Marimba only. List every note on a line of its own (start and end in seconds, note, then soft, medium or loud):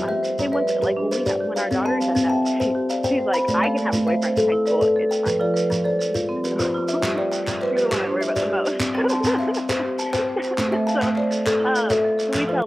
0.00 0.24 F4 medium
0.08 0.38 G3 medium
0.08 0.53 G4 medium
0.23 0.68 C5 medium
0.52 0.66 B4 medium
0.52 0.97 D5 medium
0.67 1.12 B4 medium
0.96 1.27 D4 medium
1.12 1.57 A4 medium
1.40 1.54 G4 medium
1.55 2.00 G4 medium
1.70 2.01 A4 medium
1.85 2.15 C4 medium
1.85 2.30 C5 medium
2.00 2.45 F5 medium
2.30 2.44 E5 medium
2.30 2.75 G5 medium
2.45 2.89 E5 medium
2.75 3.04 G4 medium
2.89 3.34 D5 medium
3.18 3.33 C5 medium
3.34 3.78 C5 medium
3.48 3.76 D5 medium
3.63 3.93 A3 medium
3.63 4.07 A4 medium
3.78 4.22 D5 medium
4.07 4.21 C5 medium
4.07 4.51 E5 medium
4.22 4.66 C5 medium
4.52 4.81 E4 medium
4.66 5.10 B4 medium
4.96 5.08 A4 medium
5.09 5.54 A4 medium
5.25 5.53 B4 medium
5.40 5.70 F3 medium
5.40 5.84 F4 medium
5.54 5.99 B4 medium
5.84 5.98 A4 medium
5.84 6.29 C5 medium
5.99 6.44 A4 medium
6.29 6.58 C4 medium
6.44 6.88 G4 medium
6.74 6.87 F4 medium
6.89 7.33 F4 medium
7.03 7.16 G4 medium
7.17 7.47 G3 medium
7.17 7.62 G4 medium
7.33 7.77 E5 medium
7.61 7.91 B4 medium
7.76 8.21 G4 medium
8.05 8.35 D4 medium
8.50 8.63 G4 medium
8.64 9.09 G4 medium
8.95 9.24 C4 medium
8.95 9.39 C5 medium
9.10 9.54 A5 medium
9.38 9.83 E5 medium
9.84 10.13 G4 medium
10.29 10.42 C5 medium
10.43 10.87 C5 medium
10.72 11.02 A3 medium
10.72 11.17 A4 medium
10.86 11.31 F5 medium
11.16 11.61 C5 medium
11.31 11.75 A4 medium
11.60 11.90 E4 medium
12.04 12.17 A4 medium
12.18 12.62 A4 medium
12.48 12.62 F3 medium
12.48 12.62 F4 medium